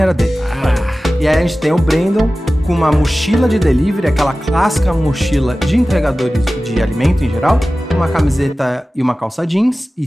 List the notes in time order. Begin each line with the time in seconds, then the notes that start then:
Already playing: G3 E4 D5
0.07 floor tom
0.19 A1 E3 A3 C4 E4 A4 B4, kick, closed hi-hat, crash, shaker
0.35 shaker
0.48 shaker
0.63 B1 E3 C4 A4 C5, kick, shaker
0.76 closed hi-hat, shaker
0.92 shaker
1.05 C2 E3 C4 A4 B4, cross-stick, snare
1.21 shaker
1.33 A1 E3 C4 A4 C5, kick, closed hi-hat, shaker
1.50 shaker
1.62 A4, snare
1.77 E3 C4 A4, kick, shaker
1.90 G4, cross-stick, snare, closed hi-hat, shaker
2.06 shaker
2.19 G1 E3 C4 A4
2.35 shaker
2.47 D2 D3 E3 D4 A4, kick, closed hi-hat, shaker
2.64 shaker
2.76 A4, shaker
2.92 D2 E3 D4 A4, kick, high timbale, shaker
3.05 snare, closed hi-hat, shaker
3.21 shaker
3.33 E2 E3 D4 A4, high timbale
3.50 F#4, shaker
3.61 D2 E3 D4 A4, kick, closed hi-hat, shaker
3.78 shaker
3.90 G4
4.06 E3 D4 A4, kick, shaker
4.18 cross-stick, snare, closed hi-hat, shaker
4.35 shaker
4.47 C2 E3 D4 A4
4.64 shaker
4.76 B1 D3 F#3 B3 D4 F#4 B4, kick, closed hi-hat, shaker
4.92 shaker
5.05 shaker
5.21 C2 F#3 D4 B4 C5, kick, shaker
5.33 closed hi-hat, shaker
5.49 shaker
5.61 D2 F#3 D4 B4, cross-stick, snare
5.78 shaker
5.90 B1 F#3 D4 B4 D5, kick, closed hi-hat, shaker
6.06 shaker
6.19 B4, snare
6.35 F#3 D4 B4, kick, shaker
6.47 A4, cross-stick, snare, closed hi-hat, shaker
6.63 shaker
6.76 A1 F#3 D4 B4
6.92 shaker
7.04 E2 E3 G3 D4 E4 G4, kick, closed hi-hat, shaker
7.20 shaker
7.33 B4, shaker
7.49 D2 E3 D4 G4, kick, high timbale, shaker
7.62 snare, closed hi-hat, shaker
7.78 shaker
7.90 E2 E3 D4 G4 B4, high timbale
8.06 G4, shaker
8.18 E2 E3 D4 G4, kick, closed hi-hat, shaker
8.35 shaker
8.47 A4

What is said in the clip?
era dele. Ah, E aí a gente tem o Brandon com uma mochila de delivery, aquela clássica mochila de entregadores de alimento em geral, com uma camiseta e uma calça jeans e